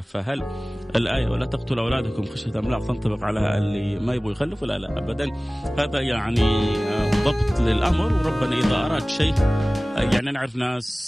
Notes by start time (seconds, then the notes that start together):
0.37 F#1 F#3 F#4 G#4 A4 C#5
1.12 A#1 A#2 A#3 D4 G4 G#4 C5
1.87 D#2 D#3 A#3 C#4 F4 F#4 C5
1.96 G4
2.62 A1 A3 E4 G4 B4 C#5
3.36 G#1 G#3 D#4 F#4
3.40 A#4 C5
3.48 C#5
4.87 C#2 C#3 C#4 E4 C5 D#5
4.95 F4
5.26 A#5
5.49 G#5
5.63 C#2 C#3 B3 D#4 A4 C#5 F5
5.71 F4
6.02 F5
6.36 F#1 F#3 F#4 G#4, kick, closed hi-hat
6.40 A3 C#5
6.60 snare
6.75 snare, closed hi-hat
6.98 G#1 F#3 F#4 G#4 A4 D#5
7.12 A#1, snare, closed hi-hat
7.48 C2 A#2 A#3 F4, kick, closed hi-hat
7.52 D4 G4 G#4 C5
7.86 D#2 D#4, closed hi-hat
8.10 A#1, kick
8.24 D#3 A#3 C#4 F4, closed hi-hat
8.28 G4 C5
8.61 A1 E3 A3 G4 B4, snare, closed hi-hat
8.66 C#5
9.00 C#4, closed hi-hat
9.22 G1, kick
9.36 G#1 G#3 D#4 F#4 A#4, kick, closed hi-hat
9.41 C#5
9.60 snare
9.75 snare, closed hi-hat
9.97 G#1 G#3 D#4 F#4 A#4 C5
10.12 snare, closed hi-hat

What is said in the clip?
فهل الآية ولا تقتلوا أولادكم خشية املاق تنطبق على اللي ما يبغوا يخلفوا؟ لا لا ابدا. هذا يعني آه ضبط للأمر. وربنا إذا أراد شيء يعني نعرف ناس